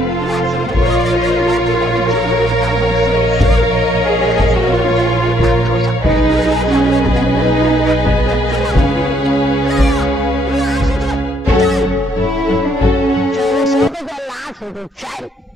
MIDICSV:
0, 0, Header, 1, 10, 480
1, 0, Start_track
1, 0, Tempo, 664452
1, 541, Time_signature, 4, 2, 24, 8
1, 5341, Tempo, 682594
1, 7741, Tempo, 667408
1, 9951, End_track
2, 0, Start_track
2, 0, Title_t, "Violin section"
2, 0, Program_c, 0, 48
2, 72, Note_on_c, 0, 69, 51
2, 307, Note_on_c, 0, 72, 53
2, 308, Note_off_c, 0, 69, 0
2, 543, Note_off_c, 0, 72, 0
2, 549, Note_on_c, 0, 73, 58
2, 778, Note_off_c, 0, 73, 0
2, 782, Note_on_c, 0, 75, 59
2, 1014, Note_on_c, 0, 73, 54
2, 1019, Note_off_c, 0, 75, 0
2, 1491, Note_off_c, 0, 73, 0
2, 1500, Note_on_c, 0, 73, 57
2, 1737, Note_off_c, 0, 73, 0
2, 1740, Note_on_c, 0, 70, 56
2, 1981, Note_off_c, 0, 70, 0
2, 1986, Note_on_c, 0, 73, 57
2, 2219, Note_off_c, 0, 73, 0
2, 2229, Note_on_c, 0, 75, 58
2, 2464, Note_off_c, 0, 75, 0
2, 2464, Note_on_c, 0, 77, 67
2, 2701, Note_off_c, 0, 77, 0
2, 2706, Note_on_c, 0, 75, 65
2, 3422, Note_off_c, 0, 75, 0
2, 3424, Note_on_c, 0, 73, 66
2, 3654, Note_on_c, 0, 68, 57
2, 3662, Note_off_c, 0, 73, 0
2, 3893, Note_on_c, 0, 70, 48
2, 3896, Note_off_c, 0, 68, 0
2, 4135, Note_off_c, 0, 70, 0
2, 4137, Note_on_c, 0, 73, 53
2, 4377, Note_off_c, 0, 73, 0
2, 4380, Note_on_c, 0, 71, 57
2, 4614, Note_off_c, 0, 71, 0
2, 4616, Note_on_c, 0, 68, 57
2, 5338, Note_on_c, 0, 71, 52
2, 5339, Note_off_c, 0, 68, 0
2, 5801, Note_on_c, 0, 75, 50
2, 5811, Note_off_c, 0, 71, 0
2, 6294, Note_off_c, 0, 75, 0
2, 6299, Note_on_c, 0, 73, 53
2, 7956, Note_off_c, 0, 73, 0
2, 8220, Note_on_c, 0, 69, 72
2, 8445, Note_off_c, 0, 69, 0
2, 8470, Note_on_c, 0, 78, 35
2, 8527, Note_off_c, 0, 78, 0
2, 8711, Note_on_c, 0, 73, 38
2, 8768, Note_off_c, 0, 73, 0
2, 8948, Note_on_c, 0, 78, 39
2, 9006, Note_off_c, 0, 78, 0
2, 9188, Note_on_c, 0, 69, 57
2, 9408, Note_off_c, 0, 69, 0
2, 9425, Note_on_c, 0, 78, 39
2, 9483, Note_off_c, 0, 78, 0
2, 9905, Note_on_c, 0, 78, 43
2, 9951, Note_off_c, 0, 78, 0
2, 9951, End_track
3, 0, Start_track
3, 0, Title_t, "Violin section"
3, 0, Program_c, 1, 48
3, 0, Note_on_c, 1, 77, 42
3, 513, Note_off_c, 1, 77, 0
3, 546, Note_on_c, 1, 73, 50
3, 546, Note_on_c, 1, 77, 52
3, 4351, Note_off_c, 1, 73, 0
3, 4351, Note_off_c, 1, 77, 0
3, 4382, Note_on_c, 1, 80, 57
3, 4384, Note_on_c, 1, 75, 51
3, 6275, Note_off_c, 1, 75, 0
3, 6302, Note_on_c, 1, 77, 41
3, 8055, Note_off_c, 1, 77, 0
3, 8055, Note_off_c, 1, 80, 0
3, 8225, Note_on_c, 1, 66, 66
3, 8448, Note_off_c, 1, 66, 0
3, 8474, Note_on_c, 1, 73, 39
3, 8531, Note_off_c, 1, 73, 0
3, 8715, Note_on_c, 1, 69, 37
3, 8773, Note_off_c, 1, 69, 0
3, 8954, Note_on_c, 1, 73, 40
3, 9011, Note_off_c, 1, 73, 0
3, 9181, Note_on_c, 1, 66, 58
3, 9404, Note_off_c, 1, 66, 0
3, 9423, Note_on_c, 1, 73, 39
3, 9481, Note_off_c, 1, 73, 0
3, 9904, Note_on_c, 1, 73, 44
3, 9951, Note_off_c, 1, 73, 0
3, 9951, End_track
4, 0, Start_track
4, 0, Title_t, "French horn section"
4, 0, Program_c, 2, 60
4, 548, Note_on_c, 2, 70, 55
4, 548, Note_on_c, 2, 73, 53
4, 711, Note_off_c, 2, 70, 0
4, 712, Note_off_c, 2, 73, 0
4, 1513, Note_on_c, 2, 73, 58
4, 1515, Note_on_c, 2, 70, 53
4, 1678, Note_off_c, 2, 73, 0
4, 1679, Note_off_c, 2, 70, 0
4, 2475, Note_on_c, 2, 73, 60
4, 2476, Note_on_c, 2, 70, 56
4, 2637, Note_off_c, 2, 70, 0
4, 2637, Note_off_c, 2, 73, 0
4, 3417, Note_on_c, 2, 73, 60
4, 3418, Note_on_c, 2, 70, 62
4, 3585, Note_off_c, 2, 73, 0
4, 3586, Note_off_c, 2, 70, 0
4, 4378, Note_on_c, 2, 71, 57
4, 4379, Note_on_c, 2, 75, 55
4, 4545, Note_off_c, 2, 71, 0
4, 4546, Note_off_c, 2, 75, 0
4, 5342, Note_on_c, 2, 75, 51
4, 5344, Note_on_c, 2, 71, 52
4, 5505, Note_off_c, 2, 75, 0
4, 5507, Note_off_c, 2, 71, 0
4, 6303, Note_on_c, 2, 77, 43
4, 6304, Note_on_c, 2, 71, 45
4, 6471, Note_off_c, 2, 71, 0
4, 6471, Note_off_c, 2, 77, 0
4, 7258, Note_on_c, 2, 77, 41
4, 7259, Note_on_c, 2, 71, 44
4, 7427, Note_off_c, 2, 71, 0
4, 7427, Note_off_c, 2, 77, 0
4, 8238, Note_on_c, 2, 73, 74
4, 8239, Note_on_c, 2, 69, 72
4, 9951, Note_off_c, 2, 69, 0
4, 9951, Note_off_c, 2, 73, 0
4, 9951, End_track
5, 0, Start_track
5, 0, Title_t, "String section"
5, 0, Program_c, 3, 48
5, 8222, Note_on_c, 3, 61, 71
5, 8226, Note_on_c, 3, 69, 64
5, 8226, Note_on_c, 3, 73, 70
5, 8231, Note_on_c, 3, 78, 62
5, 9951, Note_off_c, 3, 61, 0
5, 9951, Note_off_c, 3, 69, 0
5, 9951, Note_off_c, 3, 73, 0
5, 9951, Note_off_c, 3, 78, 0
5, 9951, End_track
6, 0, Start_track
6, 0, Title_t, "Viola section"
6, 0, Program_c, 4, 48
6, 0, Note_on_c, 4, 60, 44
6, 0, Note_on_c, 4, 69, 42
6, 508, Note_off_c, 4, 69, 0
6, 510, Note_off_c, 4, 60, 0
6, 542, Note_on_c, 4, 73, 54
6, 547, Note_on_c, 4, 70, 53
6, 4372, Note_on_c, 4, 68, 51
6, 4377, Note_off_c, 4, 73, 0
6, 4377, Note_on_c, 4, 71, 58
6, 4380, Note_off_c, 4, 70, 0
6, 8079, Note_off_c, 4, 68, 0
6, 8082, Note_off_c, 4, 71, 0
6, 8225, Note_on_c, 4, 69, 81
6, 8448, Note_off_c, 4, 69, 0
6, 8462, Note_on_c, 4, 69, 42
6, 8520, Note_off_c, 4, 69, 0
6, 8706, Note_on_c, 4, 69, 40
6, 8763, Note_off_c, 4, 69, 0
6, 8939, Note_on_c, 4, 69, 41
6, 8996, Note_off_c, 4, 69, 0
6, 9180, Note_on_c, 4, 69, 56
6, 9404, Note_off_c, 4, 69, 0
6, 9427, Note_on_c, 4, 69, 39
6, 9485, Note_off_c, 4, 69, 0
6, 9902, Note_on_c, 4, 69, 51
6, 9951, Note_off_c, 4, 69, 0
6, 9951, End_track
7, 0, Start_track
7, 0, Title_t, "Cello section"
7, 0, Program_c, 5, 48
7, 60, Note_on_c, 5, 65, 65
7, 531, Note_off_c, 5, 65, 0
7, 540, Note_on_c, 5, 65, 75
7, 1483, Note_off_c, 5, 65, 0
7, 1501, Note_on_c, 5, 70, 84
7, 2451, Note_off_c, 5, 70, 0
7, 2460, Note_on_c, 5, 70, 83
7, 2928, Note_off_c, 5, 70, 0
7, 2934, Note_on_c, 5, 68, 75
7, 3296, Note_off_c, 5, 68, 0
7, 3298, Note_on_c, 5, 66, 66
7, 3413, Note_on_c, 5, 65, 81
7, 3418, Note_off_c, 5, 66, 0
7, 3886, Note_off_c, 5, 65, 0
7, 3895, Note_on_c, 5, 65, 64
7, 4131, Note_off_c, 5, 65, 0
7, 4372, Note_on_c, 5, 63, 81
7, 4827, Note_off_c, 5, 63, 0
7, 4854, Note_on_c, 5, 61, 70
7, 5096, Note_on_c, 5, 59, 58
7, 5097, Note_off_c, 5, 61, 0
7, 5218, Note_off_c, 5, 59, 0
7, 5221, Note_on_c, 5, 61, 64
7, 5340, Note_off_c, 5, 61, 0
7, 5340, Note_on_c, 5, 63, 81
7, 5812, Note_off_c, 5, 63, 0
7, 5814, Note_on_c, 5, 59, 64
7, 6055, Note_off_c, 5, 59, 0
7, 6059, Note_on_c, 5, 58, 50
7, 6179, Note_off_c, 5, 58, 0
7, 6186, Note_on_c, 5, 56, 43
7, 6303, Note_on_c, 5, 61, 60
7, 6304, Note_off_c, 5, 56, 0
7, 7958, Note_off_c, 5, 61, 0
7, 8226, Note_on_c, 5, 61, 80
7, 8676, Note_off_c, 5, 61, 0
7, 8704, Note_on_c, 5, 64, 70
7, 9064, Note_off_c, 5, 64, 0
7, 9069, Note_on_c, 5, 62, 55
7, 9184, Note_on_c, 5, 61, 71
7, 9186, Note_off_c, 5, 62, 0
7, 9654, Note_off_c, 5, 61, 0
7, 9662, Note_on_c, 5, 61, 64
7, 9951, Note_off_c, 5, 61, 0
7, 9951, End_track
8, 0, Start_track
8, 0, Title_t, "Double bass section"
8, 0, Program_c, 6, 48
8, 0, Note_on_c, 6, 29, 40
8, 511, Note_off_c, 6, 29, 0
8, 538, Note_on_c, 6, 34, 56
8, 4347, Note_off_c, 6, 34, 0
8, 4380, Note_on_c, 6, 35, 58
8, 6272, Note_off_c, 6, 35, 0
8, 6294, Note_on_c, 6, 37, 38
8, 8050, Note_off_c, 6, 37, 0
8, 8227, Note_on_c, 6, 42, 69
8, 8449, Note_off_c, 6, 42, 0
8, 8470, Note_on_c, 6, 42, 39
8, 8528, Note_off_c, 6, 42, 0
8, 8706, Note_on_c, 6, 42, 39
8, 8763, Note_off_c, 6, 42, 0
8, 8945, Note_on_c, 6, 42, 41
8, 9002, Note_off_c, 6, 42, 0
8, 9188, Note_on_c, 6, 42, 60
8, 9246, Note_off_c, 6, 42, 0
8, 9424, Note_on_c, 6, 42, 39
8, 9481, Note_off_c, 6, 42, 0
8, 9902, Note_on_c, 6, 42, 40
8, 9951, Note_off_c, 6, 42, 0
8, 9951, End_track
9, 0, Start_track
9, 0, Title_t, "Sub drop"
9, 0, Program_c, 7, 103
9, 8225, Note_on_c, 7, 60, 57
9, 9951, Note_off_c, 7, 60, 0
9, 9951, End_track
10, 0, Start_track
10, 0, Title_t, "Taiko and cinematic ensemble drums"
10, 537, Note_on_c, 9, 41, 58
10, 609, Note_off_c, 9, 41, 0
10, 2460, Note_on_c, 9, 41, 77
10, 2532, Note_off_c, 9, 41, 0
10, 3174, Note_on_c, 9, 41, 67
10, 3247, Note_off_c, 9, 41, 0
10, 3898, Note_on_c, 9, 41, 68
10, 3970, Note_off_c, 9, 41, 0
10, 4374, Note_on_c, 9, 41, 73
10, 4446, Note_off_c, 9, 41, 0
10, 5096, Note_on_c, 9, 41, 64
10, 5169, Note_off_c, 9, 41, 0
10, 5813, Note_on_c, 9, 41, 62
10, 5884, Note_off_c, 9, 41, 0
10, 6298, Note_on_c, 9, 41, 79
10, 6368, Note_off_c, 9, 41, 0
10, 7022, Note_on_c, 9, 41, 61
10, 7092, Note_off_c, 9, 41, 0
10, 7738, Note_on_c, 9, 41, 60
10, 7810, Note_off_c, 9, 41, 0
10, 8221, Note_on_c, 9, 41, 76
10, 8293, Note_off_c, 9, 41, 0
10, 9183, Note_on_c, 9, 41, 65
10, 9255, Note_off_c, 9, 41, 0
10, 9951, End_track
0, 0, End_of_file